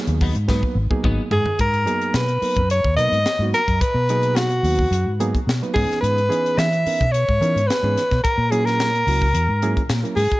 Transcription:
Already playing: F#3 A#3 B3 D#4 G#4
0.07 D#2, muted clean electric guitar stroke, closed hi-hat
0.21 F#3 B3 D#4, kick, open hi-hat
0.35 G#2, muted clean electric guitar stroke, closed hi-hat
0.48 F#3 A#3 B3 D#4 B4, kick, snare
0.63 muted clean electric guitar stroke, kick
0.75 G#1
0.90 F#3 A#3 B3 D#4 G#4, muted clean electric guitar stroke, kick
1.04 G#1 F#3 B3 D#4, kick
1.31 G#2 G#4, muted clean electric guitar stroke, floor tom
1.46 D#4 A#4, muted clean electric guitar stroke, floor tom
1.59 G#2 A#4, kick, closed hi-hat
1.74 closed hi-hat
1.86 F#3 A#3 B3 D#4 G#4, closed hi-hat
2.01 closed hi-hat
2.14 B2 B4, snare, closed hi-hat
2.28 closed hi-hat
2.41 F#3 A#3 B3 D#4 A#4, muted fingered electric bass stroke, open hi-hat
2.56 F#2, kick, closed hi-hat
2.70 D#4 G#4 C#5, closed hi-hat
2.84 D#2, kick
2.96 B2 F#3 A#3 B3 D#4 A#4 D#5, closed hi-hat
3.12 G#2, closed hi-hat
3.26 D#4 A#4, snare, closed hi-hat
3.39 G#2 F#3 A#3 B3 D#4 F#4
3.54 A#4, closed hi-hat
3.68 F#2 D#4 A#4, kick, closed hi-hat
3.81 B4, muted fingered electric bass stroke, kick, closed hi-hat
3.94 B2
4.09 F#3 A#3 B3 D#4 G#4, closed hi-hat
4.23 closed hi-hat
4.36 F#4, snare, closed hi-hat
4.50 closed hi-hat
4.63 D#2 F#3 A#3 B3 D#4 F#4, open hi-hat
4.79 kick
4.91 F#2 D#4 G#4, closed hi-hat
5.06 G#2
5.20 F#3 A#3 B3 D#4 G#4, closed hi-hat
5.35 kick, closed hi-hat
5.47 B2 D#4 F#4, snare, closed hi-hat
5.62 F#3 A#3 B3 D#4 B4, closed hi-hat
5.74 G#2 E3 B3 C#4 D#4 G#4, kick, open hi-hat
5.91 snare, closed hi-hat
6.01 G#2 B4, closed hi-hat
6.18 closed hi-hat
6.29 E3 B3 C#4 D#4 G#4, closed hi-hat
6.46 closed hi-hat
6.58 E3 E5, snare, closed hi-hat
6.73 closed hi-hat
6.86 E3 B3 C#4 D#4 A#4, muted fingered electric bass stroke, open hi-hat
7.01 B2, kick
7.12 D#4 B4 C#5, closed hi-hat
7.28 G#2, kick
7.41 E3 B3 C#4 D#4 A#4, closed hi-hat
7.56 G#2, closed hi-hat
7.67 D#4 G#4 B4, snare, closed hi-hat
7.83 G#2 E3 B3 C#4 D#4 G#4
7.97 snare, closed hi-hat
8.11 B2 D#4 B4, kick, snare, closed hi-hat
8.24 A#4, muted fingered electric bass stroke, kick, closed hi-hat
8.38 A#2
8.51 F#3 A#3 C#4 E4 G#4, closed hi-hat
8.65 A#4, snare, closed hi-hat
8.80 snare, closed hi-hat
8.95 closed hi-hat
9.07 C#2 F#3 A#3 C#4 E4 F#4, open hi-hat
9.22 kick
9.34 E2 E4 F#4, closed hi-hat
9.48 G#2
9.62 F#3 A#3 C#4 E4 G#4, closed hi-hat
9.77 kick, closed hi-hat
9.89 A#2 E4 G#4, snare, closed hi-hat
10.03 F#3 A#3 C#4 E4 A#4, closed hi-hat
10.16 G#2 G#4, open hi-hat
10.31 E4 F#4, muted fingered electric bass stroke, kick, closed hi-hat

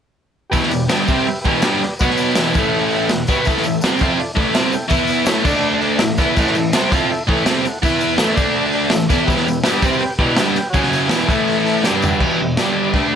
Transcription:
0.50 E2 B2 G4 B4 E5, kick, tambourine
0.54 E3, open hi-hat
0.63 snare
0.69 E2 B2 G4 B4 D5, open hi-hat, tambourine
0.86 G2 D3 G3 G4 B4 E5, snare, open hi-hat, tambourine
1.06 C3 G3 C4 G4 B4 G5, kick, open hi-hat, tambourine
1.24 G4 B4 E5, muted overdriven electric guitar stroke, open hi-hat
1.41 E2 G4 B4 E5, tambourine
1.45 B2 E3, kick, open hi-hat
1.61 G2 D3 G3 G4 B4 F#5, snare, open hi-hat, tambourine
1.79 G4 B4 D5, muted overdriven electric guitar stroke, snare
1.83 open hi-hat
1.99 B2 F#3 B3 F#4 B4 F#5, kick, open hi-hat, tambourine
2.10 snare
2.18 F#4 B4 A5, open hi-hat, tambourine
2.35 E2 B2 E3 G4 B4 E5, snare, open hi-hat, tambourine
2.54 A2 E3 A3 E4 A4 E5, kick, open hi-hat, tambourine
2.74 open hi-hat
2.90 E4 A4 G5, open hi-hat, tambourine
2.95 E5
3.09 E2 B2 G4 B4 E5 F#5, snare, open hi-hat, tambourine
3.27 B2 F#3 B3 G4 B4 E5, kick, open hi-hat, tambourine
3.45 A2 E3 A3 E4 A4 E5, kick, open hi-hat, tambourine
3.57 snare
3.63 A2 E3 E4 A4 E5, open hi-hat, tambourine
3.80 E4 A4 F#5, tambourine
3.84 C3 G3 C4, snare, open hi-hat
3.99 F3 C4 E4 F4 A4 E5, kick, open hi-hat, tambourine
4.18 E4 A4 D5, muted overdriven electric guitar stroke, open hi-hat
4.34 A2 E3 A3 E4 A4 D5, kick, open hi-hat, tambourine
4.54 C3 G3 C4 E4 A4 E5, snare, open hi-hat, tambourine
4.72 E4 A4 G5, muted overdriven electric guitar stroke, open hi-hat, tambourine
4.88 E3 B3 E4 B4 E5, kick, open hi-hat, tambourine
5.07 E4, open hi-hat, tambourine
5.12 B4 E5
5.26 A2 E3 A3 E4 A4 E5, snare, open hi-hat, tambourine
5.44 D3 A3 D4 A4 D5, kick, tambourine, crash
5.63 tambourine
5.81 D4 A4 D5, open hi-hat, tambourine
5.97 A2 E4 A4 E5, snare, open hi-hat, tambourine
6.01 E3
6.17 E3 B3 E4 A4 E5, kick, snare, open hi-hat, tambourine
6.35 A2 E3 A3 E4 A4 F#5, kick, tambourine, crash
6.47 snare
6.55 A2 E3 E4 A4 E5, open hi-hat, tambourine
6.73 C3 G3 C4 E4 A4 F#5, snare, open hi-hat, tambourine
6.91 F3 C4 E4 F4 E5, kick, open hi-hat, tambourine
6.97 A4
7.10 E4 A4 E5, muted overdriven electric guitar stroke, open hi-hat
7.27 A2 E3 A3, kick, open hi-hat, tambourine
7.32 E4 A4 E5
7.45 C3 G3 C4, snare, open hi-hat, tambourine
7.50 E4 A4 E5
7.65 E4 A4 F#5, muted overdriven electric guitar stroke, open hi-hat, tambourine
7.83 E3 B3 E4 B4 E5, kick, open hi-hat, tambourine
8.01 E4 B4 E5, open hi-hat, tambourine
8.17 A2 E3 A3 E4 A4 E5, snare, open hi-hat, tambourine
8.35 D3 A3 D4 A4 D5, kick, open hi-hat, tambourine
8.56 open hi-hat
8.72 D4 A4 D5, open hi-hat, tambourine
8.90 A2 E3 E4 A4, snare, open hi-hat, tambourine
8.95 E5
9.09 E3 B3 E4 A4 D5, kick, snare, open hi-hat, tambourine
9.26 E2 B2 E3 G4 B4 E5, kick, open hi-hat
9.30 tambourine
9.37 snare
9.44 E2 B2 G4 B4 E5, open hi-hat, tambourine
9.63 G2 D3 G3 G4 B4 F#5, snare, open hi-hat, tambourine
9.81 C3 G3 C4 G4 B4 E5, kick, open hi-hat, tambourine
9.99 G4 B4 G5, muted overdriven electric guitar stroke, open hi-hat
10.18 E2 B2 E3 G4 B4 D5, kick, open hi-hat, tambourine
10.36 G2 D3 G3 G4 B4 F#5, snare, open hi-hat, tambourine
10.53 G4 B4 G5, snare, open hi-hat, tambourine
10.57 muted overdriven electric guitar stroke
10.69 F#4 C#5 F#5
10.74 F#2 C#3 F#3, kick, open hi-hat, tambourine
10.83 snare
10.88 F#4 C#5 E5
10.93 open hi-hat, tambourine
11.05 E2 G4 B4 E5, snare
11.10 B2 E3, open hi-hat, tambourine
11.26 A2 E3 E4 A4 E5, kick, open hi-hat
11.30 A3, tambourine
11.47 open hi-hat, tambourine
11.64 E4 A4 E5 A5, open hi-hat, tambourine
11.81 G2 D3 G3 D4 G4 D5 G5, snare, tambourine
11.90 F#5
11.99 D4 G4 E5, tambourine
12.04 floor tom
12.17 E2 B2 E4 G4 B4, kick, crash
12.22 E3
12.34 E4 G4 B4
12.41 E2 B2
12.55 G2 D4 G4 D5, snare, open hi-hat, tambourine
12.59 D3 G3
12.74 D4 G4 D5
12.93 D3 A3 D4 G4 B4 E5, kick, open hi-hat

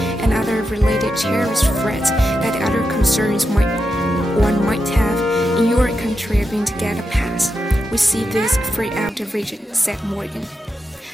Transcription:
Already playing: F3 C#4 F4 A#4
0.08 snare
0.17 F4 G#4, snare
0.26 A#1 C#4 G4, kick
0.48 snare
0.55 snare
0.63 snare
0.80 C2 E3 C4 G4 C5, kick
0.92 snare
1.02 A#4 C#5, snare
1.12 snare
1.21 G2 C5 E5, snare
1.43 A#4 C#5, snare
1.62 C2 C5 E5, kick
1.68 A#4 C#5
1.74 C5 E5
1.82 snare
2.00 E5 G5, snare
2.09 snare
2.18 C2 C5 E5, kick
2.30 snare
2.40 C5 E5, snare
2.51 snare
2.58 G2 G4 C#5, snare
2.83 snare
2.89 G#4 C5
3.00 C2 G4 A#4, kick
3.22 snare
3.41 snare
3.49 snare
3.56 A#1 F3 C#4 F4 C5, kick
3.68 snare
3.78 A#4 C#5, snare
3.90 snare
3.98 F2, snare
4.20 G4 A#4, snare
4.37 A#1 F4 C5, kick
4.59 G4 A#4, snare
4.76 F4 G#4, snare
4.88 snare
4.94 A#1 F4 A#4, kick
5.08 snare
5.20 snare
5.35 F2, snare
5.50 snare
5.60 snare
5.69 snare
5.76 A#1, kick
5.88 snare
5.98 snare
6.07 snare
6.17 snare
6.26 snare
6.33 A#1, kick
6.44 snare
6.56 G4, snare
6.74 F2, snare
6.96 F4, snare
7.06 snare
7.14 A#1, kick
7.25 snare
7.36 snare
7.52 F3 C#4 G4, snare
7.70 C2, kick
7.83 snare
7.93 G#4, snare
8.11 G2 G4, snare
8.34 C5, snare
8.43 snare
8.52 C2, kick
8.62 snare
8.71 A#4, snare
8.90 E3 C4, snare
8.99 snare

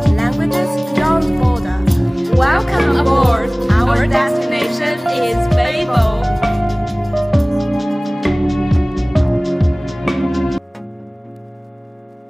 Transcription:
Already playing: C3 D5
0.06 A#1 C3 G#3 D4, kick, closed hi-hat, shaker
0.32 shaker
0.51 C#5, shaker
0.77 shaker
0.96 E1 D3 G3 D4 F#4, cross-stick, closed hi-hat, shaker
1.22 shaker
1.43 kick, shaker
1.69 B1
1.88 A#1 C#3 F#3 C#4 F4, kick, closed hi-hat, shaker
2.14 muted upright bass stroke, shaker
2.32 A#1 C5, kick, shaker
2.60 shaker
2.78 D#2 G3 C4 C#4 F4 A#4 C5, cross-stick, closed hi-hat, shaker
3.06 shaker
3.17 B4
3.23 G1 C5, kick, shaker
3.52 shaker
3.69 G#1 C3 A#3 C4 F4, kick, closed hi-hat, shaker
3.95 shaker
4.14 D#5, shaker
4.41 shaker
4.59 cross-stick, closed hi-hat, shaker
4.85 shaker
5.06 F5, shaker
5.33 A#1
5.51 G#3 D#5, kick, closed hi-hat, shaker
5.78 muted upright bass stroke, shaker
5.97 G1, kick, shaker
6.22 F#5, shaker
6.42 G#1 F5, cross-stick, closed hi-hat, shaker
6.70 shaker
6.87 G#1, shaker
7.13 D#5, shaker
7.33 A#1 D3 G#3 C4 D4 G#4 D5, kick, closed hi-hat, shaker
7.59 shaker
7.79 shaker
8.05 shaker
8.23 E1 G3 D4 F#4, cross-stick, closed hi-hat, shaker
8.49 shaker
8.71 kick, shaker
8.96 B1, shaker
9.15 A#1 C#3 F#3 C#4 F4 D#5, kick, closed hi-hat, shaker
9.42 muted upright bass stroke, shaker
9.61 A#1, kick, shaker
9.88 shaker
10.06 D#2 G3 C4 C#4 F4 C5, cross-stick, closed hi-hat, shaker
10.34 shaker
10.51 G1, shaker

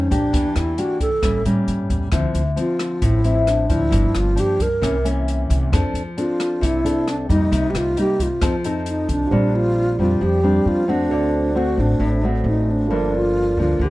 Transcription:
Already playing: F2 C#4
0.11 A#1 A#3 D4 G4, kick, closed hi-hat
0.33 E2 E3, kick, closed hi-hat
0.56 E2 E4, cross-stick, closed hi-hat
0.78 A#3 D4 F#4 G4, closed hi-hat
1.00 A4, kick, closed hi-hat
1.22 A1 A2 G3 A#3 C#4, kick, cross-stick, closed hi-hat
1.45 A2 G3 A#3 C#4, closed hi-hat
1.67 G2, closed hi-hat
1.90 E2, kick, closed hi-hat
2.12 D2 D3 F3 C4 E4, kick, cross-stick, closed hi-hat
2.34 D2, closed hi-hat
2.56 F3 C4 F4, closed hi-hat
2.79 cross-stick, closed hi-hat
3.02 A1 A2 E4, kick, closed hi-hat
3.24 F3 C4 E4, closed hi-hat
3.47 D4, cross-stick, closed hi-hat
3.69 D2 F3 A#3 D4 E4, kick, closed hi-hat
3.91 G1 G2, kick, closed hi-hat
4.15 G1 F4, cross-stick, closed hi-hat
4.35 F3 A#3 D4, closed hi-hat
4.40 G4
4.60 A#4, kick, closed hi-hat
4.82 C2 C3 E3 A#3 C#4, kick, cross-stick, closed hi-hat
5.04 E3 A#3 C#4, closed hi-hat
5.28 closed hi-hat
5.50 C2, kick, closed hi-hat
5.72 F2 F3 C4 D4 A4, kick, cross-stick, closed hi-hat
5.93 F2, closed hi-hat
6.17 C4 D4 F4 A4, closed hi-hat
6.40 cross-stick, closed hi-hat
6.61 C2 C3 E4, kick, closed hi-hat
6.85 C4 D4 A4, closed hi-hat
7.08 D4, cross-stick, closed hi-hat
7.29 F2 G3 A#3 D#4, kick, closed hi-hat
7.52 C2 C3, kick, closed hi-hat
7.70 C2 G4
7.75 F4, cross-stick, closed hi-hat
7.97 G3 A#3 D#4 G4, closed hi-hat
8.20 F4, kick, closed hi-hat
8.41 F2 F3 C4 D#4 A4, kick, cross-stick, closed hi-hat
8.64 C4 D#4 A4, closed hi-hat
8.86 D#4, closed hi-hat
9.08 C2 D4, kick, closed hi-hat
9.27 F4 G4
9.31 A#1 A#2 G3 C4 D4 C5 D5
9.56 F4
9.99 F2 G3 C4 D4 F4
10.21 F2 F3 G4
10.43 G3 C4 D4
10.65 F2 F4
10.88 A3 C4 D4 F#4
11.08 D2 D3 F#4 A4 C5
11.14 D5
11.55 A3 C4 F#4
11.77 A1 D4
11.99 A1 A2
12.24 A3 C4 F#4
12.44 A1 D#4
12.71 D4
12.88 G1 G2 F3 A#3 D4 F4 A4 A#4
12.94 D5
13.15 F4
13.57 D2 F3 A#3 D4 F4
13.79 D2 D3
13.84 G4

